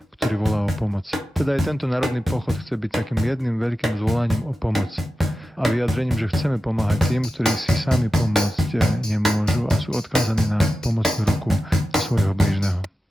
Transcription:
0.01 cajon slap soft
0.22 cajon slap loud
0.46 cajon bass medium
0.68 cajon bass medium
0.91 cajon slap soft
1.13 cajon slap medium
1.36 cajon bass medium
1.59 cajon bass medium
1.81 cajon slap soft
2.03 cajon slap medium
2.27 cajon bass medium
2.49 cajon bass medium
2.72 cajon slap soft
2.94 cajon slap medium
3.17 cajon bass medium
3.40 cajon slap soft
3.62 cajon slap soft
3.84 cajon slap medium
4.07 cajon bass medium
4.30 cajon bass medium
4.53 cajon slap soft
4.75 cajon slap medium
4.98 cajon bass medium
5.20 cajon bass loud
5.43 cajon slap soft
5.65 cajon slap loud
5.88 cajon bass medium
6.11 cajon bass medium
6.33 cajon bass loud
6.56 cajon slap medium
6.79 cajon bass medium
6.90 cajon bass medium
7.01 cajon bass loud
7.01 tambourine soft
7.24 cajon slap soft
7.24 tambourine soft
7.46 cajon slap loud
7.46 tambourine medium
7.68 cajon bass loud
7.68 tambourine medium
7.91 cajon bass medium
7.91 tambourine soft
8.14 cajon bass loud
8.14 tambourine soft
8.36 cajon slap loud
8.36 tambourine loud
8.59 cajon bass medium
8.81 cajon bass loud
8.81 tambourine medium
9.03 cajon slap soft
9.03 tambourine soft
9.25 cajon slap loud
9.25 tambourine medium
9.47 cajon bass medium
9.47 tambourine medium
9.70 cajon bass medium
9.70 tambourine soft
9.93 cajon slap soft
9.93 tambourine soft
10.15 cajon slap loud
10.15 tambourine loud
10.37 cajon bass medium
10.37 tambourine soft
10.60 cajon bass loud
10.60 tambourine medium
10.83 cajon slap soft
10.83 tambourine soft
11.05 cajon slap loud
11.05 tambourine loud
11.27 cajon bass medium
11.27 tambourine medium
11.50 cajon bass medium
11.72 cajon bass loud
11.72 tambourine soft
11.94 cajon slap loud
11.94 tambourine loud
12.17 cajon bass medium
12.40 cajon bass loud
12.40 tambourine soft
12.62 cajon slap soft
12.62 tambourine soft

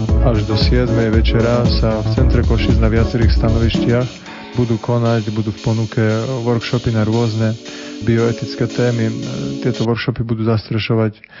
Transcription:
0.08 0.36 A1 loud
0.08 0.25 A3 medium
0.08 0.25 C#4 medium
0.08 0.25 E4 medium
0.08 0.25 G#4 medium
0.08 0.25 C#5 loud
0.08 kick loud
0.08 closed hi-hat medium
0.34 0.44 A2 medium
0.34 open hi-hat medium
0.49 0.57 A2 loud
0.49 0.58 A3 medium
0.49 0.58 C#4 medium
0.49 0.58 E4 medium
0.49 0.58 G#4 medium
0.49 0.58 C#5 medium
0.61 0.70 A1 medium
0.61 kick loud
0.61 snare loud
0.61 closed hi-hat medium
0.75 closed hi-hat medium
0.87 0.96 A2 medium
0.87 0.97 A3 medium
0.87 0.97 C#4 medium
0.87 0.98 E4 medium
0.87 0.98 G#4 medium
0.87 0.98 C#5 medium
0.87 open hi-hat medium
1.01 closed hi-hat medium
1.13 1.23 A1 medium
1.13 kick loud
1.13 closed hi-hat medium
1.27 1.41 A3 medium
1.27 1.41 C#4 medium
1.27 1.41 E4 medium
1.27 1.42 G#4 medium
1.27 1.42 C#5 medium
1.27 closed hi-hat soft
1.39 1.49 A2 medium
1.39 open hi-hat loud
1.54 1.61 A2 medium
1.54 closed hi-hat medium
1.65 1.75 A1 loud
1.65 1.76 A3 medium
1.65 1.76 C#4 medium
1.65 1.76 E4 medium
1.65 1.76 G#4 medium
1.65 1.76 C#5 medium
1.65 kick loud
1.65 snare loud
1.65 closed hi-hat medium
1.79 closed hi-hat medium
1.91 2.01 A2 medium
1.91 open hi-hat medium
2.05 2.13 A2 medium
2.17 2.45 E2 loud
2.17 2.34 G#3 medium
2.17 2.34 D4 medium
2.17 2.34 E4 medium
2.17 2.34 F#4 medium
2.17 2.34 C#5 loud
2.17 kick loud
2.17 closed hi-hat medium
2.32 snare soft
2.32 closed hi-hat medium
2.43 2.53 E1 medium
2.43 kick medium
2.43 open hi-hat medium
2.57 2.66 E1 loud
2.57 2.66 G#3 medium
2.57 2.66 D4 medium
2.57 2.66 E4 medium
2.57 2.67 F#4 medium
2.57 2.67 C#5 medium
2.69 2.79 E2 medium
2.69 kick loud
2.69 snare loud
2.69 closed hi-hat medium
2.85 closed hi-hat medium
2.95 3.05 E1 loud
2.95 3.06 G#3 medium
2.95 3.06 D4 medium
2.95 3.06 E4 medium
2.95 3.06 F#4 medium
2.95 3.07 C#5 medium
2.95 open hi-hat medium
3.10 closed hi-hat medium
3.22 3.31 E2 medium
3.22 kick loud
3.22 closed hi-hat medium
3.36 3.50 G#3 medium
3.36 3.50 D4 medium
3.36 3.50 E4 medium
3.36 3.50 F#4 medium
3.36 3.50 C#5 medium
3.36 closed hi-hat medium
3.48 3.57 E1 medium
3.48 open hi-hat loud
3.62 3.70 E1 medium
3.62 closed hi-hat medium
3.73 3.84 G#3 medium
3.73 3.84 D4 medium
3.73 3.84 E4 medium
3.73 3.85 F#4 medium
3.73 3.85 C#5 medium
3.73 snare loud
3.73 closed hi-hat medium
3.89 closed hi-hat medium
4.01 open hi-hat loud
4.14 closed hi-hat medium
4.25 6.32 A3 medium
4.25 6.32 C#4 medium
4.25 6.32 E4 medium
4.25 6.32 G#4 medium
4.25 6.33 C#5 medium
4.25 crash medium
4.53 open hi-hat medium
5.05 open hi-hat medium
5.57 open hi-hat medium
6.09 open hi-hat medium
6.35 8.15 B3 medium
6.35 8.15 D4 medium
6.35 8.15 F#4 medium
6.35 8.15 A4 medium
6.35 8.16 D5 medium
6.61 open hi-hat loud
7.12 open hi-hat medium
7.65 open hi-hat loud
8.17 9.86 A3 medium
8.17 9.86 C#4 medium
8.17 9.86 E4 medium
8.17 9.86 G#4 medium
8.17 9.86 C#5 medium
8.17 open hi-hat medium
8.70 open hi-hat loud
9.22 open hi-hat medium
9.74 open hi-hat loud

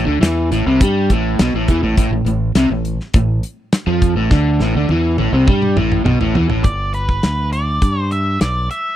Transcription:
0.06 0.21 D2 medium
0.06 0.21 D3 medium
0.21 0.50 E2 medium
0.21 0.50 E3 loud
0.21 snare loud
0.21 closed hi-hat loud
0.51 0.65 A1 medium
0.51 0.66 A2 loud
0.51 closed hi-hat medium
0.66 0.80 C2 loud
0.66 0.81 C3 loud
0.81 1.08 G2 loud
0.81 1.10 G3 loud
0.81 kick loud
0.81 closed hi-hat loud
1.10 1.37 A1 medium
1.10 1.39 A2 loud
1.10 kick medium
1.10 closed hi-hat medium
1.39 1.53 B1 loud
1.39 1.54 B2 loud
1.39 snare loud
1.39 closed hi-hat loud
1.54 1.68 A1 medium
1.54 1.68 A2 loud
1.68 1.82 E2 loud
1.68 1.83 E3 loud
1.68 kick medium
1.68 closed hi-hat medium
1.83 1.97 A1 medium
1.83 1.97 A2 medium
1.97 2.10 A1 loud
1.97 2.12 A2 loud
1.97 kick loud
1.97 closed hi-hat medium
2.11 2.24 A1 medium
2.11 2.26 A2 medium
2.25 2.53 A1 medium
2.25 2.50 A2 medium
2.25 closed hi-hat medium
2.55 2.69 C2 medium
2.55 2.70 C3 medium
2.55 snare loud
2.55 closed hi-hat medium
2.70 2.98 A1 medium
2.70 2.95 A2 medium
2.85 closed hi-hat medium
3.00 snare soft
3.14 3.41 A1 medium
3.14 3.39 A2 medium
3.14 kick loud
3.14 closed hi-hat medium
3.43 closed hi-hat medium
3.73 snare loud
3.73 closed hi-hat loud
3.87 4.14 F2 medium
3.87 4.16 F3 loud
4.02 kick medium
4.02 closed hi-hat medium
4.15 4.30 A1 medium
4.15 4.30 A2 medium
4.31 4.58 D2 medium
4.31 4.60 D3 loud
4.31 kick loud
4.31 snare medium
4.60 4.74 A1 loud
4.60 4.75 A2 loud
4.60 snare medium
4.75 4.89 D2 loud
4.75 4.89 D3 medium
4.89 5.17 E2 medium
4.89 5.18 E3 loud
4.89 high tom medium
5.18 5.32 A1 loud
5.18 5.32 A2 loud
5.18 high tom medium
5.32 5.46 C2 loud
5.32 5.47 C3 loud
5.47 5.75 G2 loud
5.47 5.76 G3 loud
5.47 kick loud
5.47 mid tom medium
5.62 mid tom medium
5.76 6.04 A1 medium
5.76 6.04 A2 loud
5.76 mid tom medium
5.92 mid tom medium
6.05 6.20 B1 loud
6.05 6.19 B2 loud
6.05 mid tom loud
6.21 6.35 A1 medium
6.21 6.35 A2 loud
6.21 floor tom medium
6.35 6.49 E2 loud
6.35 6.49 E3 loud
6.35 floor tom loud
6.50 6.64 A1 medium
6.50 6.64 A2 medium
6.50 floor tom medium
6.64 7.19 G1 medium
6.64 6.94 D5 medium
6.64 kick loud
6.64 closed hi-hat medium
6.94 7.49 B4 medium
6.94 closed hi-hat medium
7.09 kick medium
7.23 7.78 D2 medium
7.23 snare loud
7.23 closed hi-hat medium
7.53 8.00 D5 medium
7.53 closed hi-hat medium
7.82 8.37 G2 medium
7.82 kick loud
7.82 closed hi-hat medium
8.00 8.12 C5 medium
8.11 8.41 E5 medium
8.11 closed hi-hat medium
8.41 8.68 B1 medium
8.41 8.68 D5 medium
8.41 snare loud
8.41 closed hi-hat medium
8.71 8.95 E5 medium
8.71 closed hi-hat medium

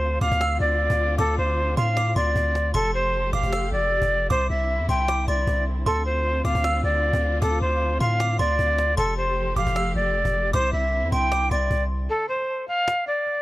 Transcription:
0.00 0.19 D2 loud
0.00 2.72 D3 medium
0.00 2.72 C4 medium
0.00 2.71 F4 medium
0.00 0.19 C5 medium
0.00 0.18 C6 loud
0.00 cajon slap soft
0.21 0.31 D2 loud
0.21 0.58 F5 loud
0.21 0.40 D6 medium
0.21 cajon bass loud
0.32 0.59 D2 loud
0.32 cajon bass loud
0.41 1.15 E6 medium
0.41 cajon slap loud
0.60 0.89 D2 loud
0.60 1.15 D5 medium
0.71 cajon slap soft
0.80 cajon slap soft
0.90 1.18 D2 loud
0.90 cajon bass loud
1.18 1.37 D2 loud
1.18 1.35 A4 loud
1.18 1.73 D6 medium
1.18 cajon bass loud
1.38 1.76 D2 loud
1.38 1.75 C5 medium
1.38 cajon slap soft
1.58 cajon slap soft
1.77 2.15 A2 loud
1.77 2.14 F5 medium
1.77 1.96 C6 medium
1.77 cajon bass loud
1.97 2.15 D6 medium
1.97 cajon slap loud
2.16 2.35 D2 loud
2.16 2.71 D5 medium
2.16 2.71 C6 medium
2.16 cajon bass loud
2.36 2.73 D2 loud
2.36 cajon bass medium
2.55 cajon slap loud
2.74 3.31 F1 loud
2.74 4.29 F3 medium
2.74 4.29 A3 medium
2.74 4.29 G4 medium
2.74 2.91 A4 loud
2.74 3.29 C6 loud
2.74 cajon bass loud
2.94 3.31 C5 medium
3.13 cajon slap soft
3.33 3.43 F1 loud
3.33 3.70 F5 medium
3.33 3.52 D6 medium
3.33 cajon bass loud
3.43 3.71 F1 loud
3.43 cajon bass loud
3.52 4.26 E6 medium
3.52 cajon slap loud
3.72 4.01 F1 loud
3.72 4.27 D5 medium
3.82 cajon slap soft
3.92 cajon slap soft
4.02 4.29 F1 loud
4.02 cajon bass loud
4.30 4.49 C2 loud
4.30 8.94 D3 medium
4.30 8.94 C4 medium
4.30 5.85 E4 medium
4.30 4.47 C5 loud
4.30 4.85 D6 loud
4.30 cajon bass loud
4.50 4.81 C2 loud
4.50 4.86 E5 medium
4.50 cajon slap soft
4.69 cajon slap soft
4.80 4.88 E2 loud
4.89 5.26 C2 loud
4.89 5.26 G5 medium
4.89 5.07 C6 medium
4.89 cajon bass loud
5.08 5.27 D6 medium
5.08 cajon slap loud
5.28 5.46 C2 loud
5.28 5.64 D5 medium
5.28 5.83 C6 medium
5.28 cajon bass medium
5.28 cajon slap medium
5.41 cajon slap soft
5.47 5.85 C2 loud
5.47 cajon bass medium
5.86 6.42 D2 loud
5.86 8.95 F4 medium
5.86 6.03 A4 loud
5.86 6.41 C6 loud
5.86 cajon bass loud
6.06 6.42 C5 medium
6.06 cajon slap medium
6.25 cajon slap soft
6.45 6.54 D2 loud
6.45 6.81 F5 loud
6.45 6.63 D6 medium
6.45 cajon bass loud
6.55 6.82 D2 loud
6.55 cajon bass loud
6.64 7.38 E6 medium
6.64 cajon slap loud
6.84 7.12 D2 loud
6.84 7.39 D5 medium
6.94 cajon slap soft
7.03 cajon slap soft
7.13 7.41 D2 loud
7.13 cajon bass loud
7.42 7.61 D2 loud
7.42 7.59 A4 loud
7.42 7.97 D6 medium
7.42 cajon bass loud
7.61 7.99 D2 loud
7.61 7.98 C5 medium
7.81 cajon slap soft
8.00 8.38 A2 loud
8.00 8.37 F5 medium
8.00 8.19 C6 medium
8.00 cajon bass loud
8.20 8.39 D6 medium
8.20 cajon slap loud
8.39 8.58 D2 loud
8.39 8.94 D5 medium
8.39 8.94 C6 medium
8.39 cajon bass medium
8.59 8.96 D2 loud
8.59 cajon bass medium
8.78 cajon slap loud
8.97 9.54 F1 loud
8.97 10.52 F3 medium
8.97 10.52 A3 medium
8.97 10.52 G4 medium
8.97 9.14 A4 loud
8.97 9.53 C6 loud
8.97 cajon bass loud
9.17 9.54 C5 medium
9.17 cajon slap soft
9.37 cajon slap soft
9.56 9.66 F1 loud
9.56 9.93 F5 medium
9.56 9.75 D6 medium
9.56 cajon bass loud
9.67 9.94 F1 loud
9.67 cajon bass loud
9.76 10.50 E6 medium
9.76 cajon slap loud
9.95 10.24 F1 loud
9.95 10.50 D5 medium
10.06 cajon slap soft
10.15 cajon slap soft
10.25 10.53 F1 loud
10.25 cajon bass loud
10.53 10.72 C2 loud
10.53 12.08 D3 medium
10.53 12.08 C4 medium
10.53 12.08 E4 medium
10.53 10.70 C5 loud
10.53 11.08 D6 loud
10.53 cajon bass loud
10.73 11.04 C2 loud
10.73 11.10 E5 medium
10.93 cajon slap soft
11.03 11.12 E2 loud
11.12 11.50 C2 loud
11.12 11.49 G5 medium
11.12 11.31 C6 medium
11.12 cajon bass loud
11.32 11.50 D6 medium
11.32 cajon slap loud
11.51 11.70 C2 loud
11.51 11.83 D5 medium
11.51 12.06 C6 medium
11.51 cajon bass medium
11.51 cajon slap medium
11.64 cajon slap soft
11.71 12.08 C2 loud
11.71 cajon bass medium
12.10 12.26 A4 loud
12.10 cajon slap soft
12.29 12.66 C5 medium
12.29 cajon slap soft
12.36 cajon slap soft
12.42 cajon slap soft
12.68 13.05 F5 medium
12.68 cajon slap soft
12.88 cajon slap loud
13.07 13.41 D5 medium
13.07 cajon slap soft
13.27 cajon slap soft
13.37 cajon slap soft

